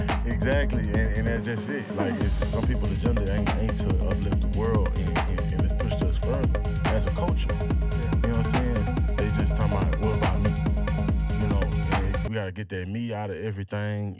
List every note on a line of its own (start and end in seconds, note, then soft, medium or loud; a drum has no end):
0.00 1.37 G#2 medium
0.00 1.37 D#3 medium
0.00 riser medium
0.10 0.16 G#3 medium
0.10 kick loud
0.10 clap loud
0.10 closed hi-hat medium
0.21 closed hi-hat medium
0.31 0.42 G#1 loud
0.31 0.35 G#3 medium
0.31 open hi-hat loud
0.42 0.52 G#1 medium
0.42 0.48 G#3 medium
0.42 closed hi-hat medium
0.52 kick loud
0.52 closed hi-hat medium
0.63 0.67 G#3 medium
0.63 closed hi-hat medium
0.73 0.84 G#1 loud
0.73 0.80 G#3 medium
0.73 open hi-hat loud
0.84 0.94 G#1 medium
0.84 closed hi-hat medium
0.94 0.99 G#3 medium
0.94 kick loud
0.94 closed hi-hat medium
1.05 1.11 G#3 medium
1.05 closed hi-hat medium
1.15 1.26 G#1 loud
1.15 open hi-hat loud
1.26 1.36 G#1 medium
1.26 1.30 G#3 medium
1.26 closed hi-hat medium
1.37 1.43 G#3 medium
1.58 1.64 G#3 medium
1.69 1.73 G#3 medium
1.90 1.94 G#3 medium
2.00 2.04 G#3 loud
2.00 high tom medium
2.11 mid tom medium
2.21 12.28 G#2 medium
2.21 12.28 D#3 medium
2.21 2.28 G#3 medium
2.21 kick loud
2.21 closed hi-hat medium
2.21 crash loud
2.21 ride medium
2.21 impact medium
2.32 closed hi-hat medium
2.32 ride medium
2.42 2.53 G#1 loud
2.42 2.47 G#3 medium
2.42 cross-stick medium
2.42 open hi-hat loud
2.42 ride medium
2.53 2.63 G#1 medium
2.53 2.59 G#3 medium
2.53 closed hi-hat medium
2.53 ride medium
2.63 kick loud
2.63 closed hi-hat medium
2.63 ride medium
2.74 2.78 G#3 medium
2.74 closed hi-hat medium
2.74 ride medium
2.84 2.95 G#1 loud
2.84 2.91 G#3 medium
2.84 open hi-hat loud
2.84 ride medium
2.96 3.05 G#1 medium
2.96 closed hi-hat medium
2.96 ride medium
3.06 3.10 G#3 medium
3.06 kick loud
3.06 closed hi-hat medium
3.06 ride medium
3.17 3.23 G#3 medium
3.17 cross-stick medium
3.17 closed hi-hat medium
3.17 ride medium
3.27 3.37 G#1 loud
3.27 open hi-hat loud
3.27 ride medium
3.38 3.48 G#1 medium
3.38 3.42 G#3 medium
3.38 closed hi-hat medium
3.38 ride medium
3.48 3.54 G#3 medium
3.48 kick loud
3.48 clap loud
3.48 closed hi-hat medium
3.48 ride medium
3.59 closed hi-hat medium
3.59 ride medium
3.69 3.79 G#1 loud
3.69 3.73 G#3 medium
3.69 cross-stick medium
3.69 open hi-hat loud
3.69 ride medium
3.80 3.90 G#1 medium
3.80 3.86 G#3 medium
3.80 closed hi-hat medium
3.80 ride medium
3.90 kick loud
3.90 closed hi-hat medium
3.90 ride medium
4.01 4.05 G#3 medium
4.01 closed hi-hat medium
4.01 ride medium
4.11 4.22 G#1 loud
4.11 4.18 G#3 medium
4.11 cross-stick medium
4.11 open hi-hat loud
4.11 ride medium
4.22 4.32 G#1 medium
4.22 closed hi-hat medium
4.22 ride medium
4.32 4.37 G#3 medium
4.32 kick loud
4.32 closed hi-hat medium
4.32 ride medium
4.43 4.49 G#3 medium
4.43 closed hi-hat medium
4.43 ride medium
4.53 4.64 G#1 loud
4.53 open hi-hat loud
4.53 ride medium
4.64 4.74 G#1 medium
4.64 4.69 G#3 medium
4.64 closed hi-hat medium
4.64 ride medium
4.75 4.81 G#3 medium
4.75 kick loud
4.75 closed hi-hat medium
4.75 ride medium
4.86 cross-stick medium
4.86 closed hi-hat medium
4.86 ride medium
4.96 5.06 G#1 loud
4.96 5.00 G#3 medium
4.96 open hi-hat loud
4.96 ride medium
5.07 5.17 G#1 medium
5.07 5.13 G#3 medium
5.07 closed hi-hat medium
5.07 ride medium
5.17 kick loud
5.17 clap loud
5.17 closed hi-hat medium
5.17 ride medium
5.28 5.32 G#3 medium
5.28 closed hi-hat medium
5.28 ride medium
5.38 5.48 G#1 loud
5.38 5.45 G#3 medium
5.38 cross-stick medium
5.38 open hi-hat loud
5.38 ride medium
5.49 5.59 G#1 medium
5.49 closed hi-hat medium
5.49 ride medium
5.59 5.64 G#3 medium
5.59 kick loud
5.59 closed hi-hat medium
5.59 ride medium
5.70 5.76 G#3 medium
5.70 closed hi-hat medium
5.70 ride medium
5.80 5.91 G#1 loud
5.80 cross-stick medium
5.80 open hi-hat loud
5.80 ride medium
5.91 6.01 G#1 medium
5.91 5.95 G#3 medium
5.91 closed hi-hat medium
5.91 ride medium
6.01 6.08 G#3 medium
6.01 kick loud
6.01 closed hi-hat medium
6.01 ride medium
6.12 closed hi-hat medium
6.12 ride medium
6.22 6.33 G#1 loud
6.22 6.27 G#3 medium
6.22 open hi-hat loud
6.22 ride medium
6.34 6.43 G#1 medium
6.34 6.40 G#3 medium
6.34 closed hi-hat medium
6.34 ride medium
6.44 kick loud
6.44 closed hi-hat medium
6.44 ride medium
6.55 6.59 G#3 medium
6.55 cross-stick medium
6.55 closed hi-hat medium
6.55 ride medium
6.65 6.75 G#1 loud
6.65 6.71 G#3 medium
6.65 open hi-hat loud
6.65 ride medium
6.76 6.86 G#1 medium
6.76 closed hi-hat medium
6.76 ride medium
6.86 6.90 G#3 medium
6.86 kick loud
6.86 clap loud
6.86 closed hi-hat medium
6.86 ride medium
6.97 7.03 G#3 medium
6.97 closed hi-hat medium
6.97 ride medium
7.07 7.17 G#1 loud
7.07 cross-stick medium
7.07 open hi-hat loud
7.07 ride medium
7.18 7.28 G#1 medium
7.18 7.22 G#3 medium
7.18 closed hi-hat medium
7.18 ride medium
7.28 7.35 G#3 medium
7.28 kick loud
7.28 closed hi-hat medium
7.28 ride medium
7.39 closed hi-hat medium
7.39 ride medium
7.49 7.60 G#1 loud
7.49 7.54 G#3 medium
7.49 cross-stick medium
7.49 open hi-hat loud
7.49 ride medium
7.60 7.70 G#1 medium
7.60 7.66 G#3 medium
7.60 closed hi-hat medium
7.60 ride medium
7.70 kick loud
7.70 closed hi-hat medium
7.70 ride medium
7.82 7.86 G#3 medium
7.82 closed hi-hat medium
7.82 ride medium
7.91 8.02 G#1 loud
7.91 7.98 G#3 medium
7.91 open hi-hat loud
7.91 ride medium
8.03 8.12 G#1 medium
8.03 closed hi-hat medium
8.03 ride medium
8.13 8.17 G#3 medium
8.13 kick loud
8.13 closed hi-hat medium
8.13 ride medium
8.24 8.30 G#3 medium
8.24 cross-stick loud
8.24 closed hi-hat medium
8.24 ride medium
8.34 8.44 G#1 loud
8.34 open hi-hat loud
8.34 ride medium
8.45 8.55 G#1 medium
8.45 8.49 A3 loud
8.45 closed hi-hat medium
8.45 ride medium
8.55 8.59 G#3 loud
8.55 kick loud
8.55 clap loud
8.55 closed hi-hat medium
8.55 ride medium
8.66 8.72 G#3 medium
8.66 closed hi-hat medium
8.66 ride medium
8.76 8.86 G#1 loud
8.76 8.80 G#3 medium
8.76 cross-stick medium
8.76 open hi-hat loud
8.76 ride medium
8.87 8.97 G#1 medium
8.87 8.90 B3 medium
8.87 closed hi-hat medium
8.87 ride medium
8.97 kick loud
8.97 closed hi-hat medium
8.97 ride medium
9.08 9.12 G#3 medium
9.08 closed hi-hat medium
9.08 ride medium
9.18 9.29 G#1 loud
9.18 9.25 G#3 medium
9.18 cross-stick loud
9.18 open hi-hat loud
9.18 ride medium
9.29 9.39 G#1 medium
9.29 closed hi-hat medium
9.29 ride medium
9.39 9.44 G#3 medium
9.39 kick loud
9.39 closed hi-hat medium
9.39 ride medium
9.50 9.56 G#3 medium
9.50 closed hi-hat medium
9.50 ride medium
9.60 9.71 G#1 loud
9.60 open hi-hat loud
9.60 ride medium
9.72 9.82 G#1 medium
9.72 9.76 G#3 medium
9.72 closed hi-hat medium
9.72 ride medium
9.82 9.88 G#3 medium
9.82 kick loud
9.82 closed hi-hat medium
9.82 ride medium
9.93 cross-stick loud
9.93 closed hi-hat medium
9.93 ride medium
10.03 10.13 G#1 loud
10.03 10.07 G#3 medium
10.03 open hi-hat loud
10.03 ride medium
10.14 10.24 G#1 medium
10.14 10.20 G#3 medium
10.14 closed hi-hat medium
10.14 ride medium
10.24 kick loud
10.24 clap loud
10.24 closed hi-hat medium
10.24 ride medium
10.35 10.39 G#3 medium
10.35 closed hi-hat medium
10.35 ride medium
10.45 10.56 G#1 loud
10.45 10.52 G#3 medium
10.45 cross-stick medium
10.45 open hi-hat loud
10.45 ride medium
10.56 10.66 G#1 medium
10.56 closed hi-hat medium
10.56 ride medium
10.66 10.71 G#3 medium
10.66 kick loud
10.66 closed hi-hat medium
10.66 ride medium
10.77 10.83 G#3 medium
10.77 closed hi-hat medium
10.77 ride medium
10.87 10.98 G#1 loud
10.87 cross-stick medium
10.87 open hi-hat loud
10.87 ride medium
10.98 11.08 G#1 medium
10.98 11.02 G#3 medium
10.98 closed hi-hat medium
10.98 ride medium
11.08 11.15 G#3 medium
11.08 kick loud
11.08 closed hi-hat medium
11.08 ride medium
11.20 closed hi-hat medium
11.20 ride medium
11.30 11.40 G#1 loud
11.30 11.34 G#3 medium
11.30 open hi-hat loud
11.30 ride medium
11.40 11.50 G#1 medium
11.40 11.47 G#3 medium
11.40 closed hi-hat medium
11.40 ride medium
11.51 kick loud
11.51 closed hi-hat medium
11.51 ride medium
11.62 11.66 G#3 medium
11.62 cross-stick loud
11.62 closed hi-hat soft
11.62 ride medium
11.72 11.82 G#1 loud
11.72 11.78 G#3 medium
11.72 open hi-hat loud
11.72 ride medium
11.83 11.93 G#1 medium
11.83 closed hi-hat medium
11.83 ride medium
11.93 11.97 G#3 medium
11.93 kick loud
11.93 clap loud
11.93 closed hi-hat medium
11.93 ride medium
12.04 12.10 G#3 medium
12.04 closed hi-hat medium
12.04 ride medium
12.14 12.24 G#1 loud
12.14 cross-stick medium
12.14 open hi-hat loud
12.14 ride medium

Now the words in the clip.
exactly, and, and that's just it. Like it's some people's agenda ain't ain't to uplift the world and, and and it's pushed us further as a culture. yeah. You know what I'm saying? They just talking about what about me? Yeah. You know, and it- we got to get that me out of everything.